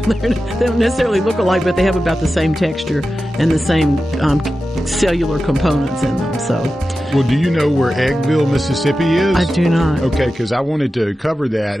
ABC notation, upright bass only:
X:1
M:4/4
L:1/8
Q:1/4=190
K:Eb
V:1 name="Upright bass" clef=bass
A,,,3 E,,3 F,,2- | F,,3 B,,,3 E,,2- | E,,3 B,,,3 E,,2- | E,,3 B,,,3 F,,,2- |
F,,,3 C,,3 B,,,2- | B,,,3 F,,3 _G,,2- | _G,,3 B,,3 _F,,2- | _F,,3 =E,,3 _E,,2 |
E,, z6 z |]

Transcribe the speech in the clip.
they don't necessarily look alike, but they have about the same texture and the same um, cellular components in them. So, well, do you know where Eggville, Mississippi is? I do not. Okay, because I wanted to cover that.